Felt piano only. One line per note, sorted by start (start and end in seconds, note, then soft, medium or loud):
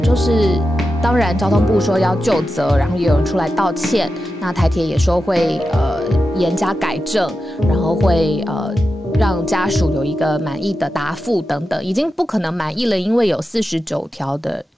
0.00 1.50 D#3 medium
0.00 1.52 A#3 medium
0.06 1.54 C#4 medium
0.06 0.15 F#4 medium
0.17 1.59 G4 medium
1.51 3.01 F3 medium
1.51 3.04 A#3 medium
1.58 3.06 C4 medium
1.58 1.67 G4 medium
1.69 3.11 G#4 medium
3.03 5.67 F3 medium
3.03 5.69 D4 medium
3.10 5.71 D#4 medium
3.10 5.34 G4 medium
5.37 5.58 C5 soft
5.37 5.58 F5 medium
5.59 5.73 A#4 medium
5.59 5.73 D#5 medium
5.73 5.95 G4 medium
5.73 5.95 D5 medium
5.97 6.33 F4 soft
5.97 6.16 A#4 medium
6.07 7.58 G3 medium
6.07 7.60 C#4 medium
6.14 7.61 D#4 medium
6.14 7.63 A#4 medium
7.59 9.10 G#3 medium
7.59 9.11 C4 medium
7.66 9.13 F4 medium
7.66 9.15 A#4 medium
9.04 9.33 G3 medium
9.12 9.37 D#4 medium
9.19 9.42 F4 medium
9.27 9.45 D5 medium
9.65 12.12 G3 medium
9.73 12.12 D#4 medium
9.81 12.12 F4 medium
9.88 12.12 D5 medium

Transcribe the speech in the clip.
就是当然交通部说要就责，然后也有人出来道歉。那台铁也说会呃严加改正，然后会呃让家属有一个满意的答复等等，已经不可能满意了，因为有四十九条的。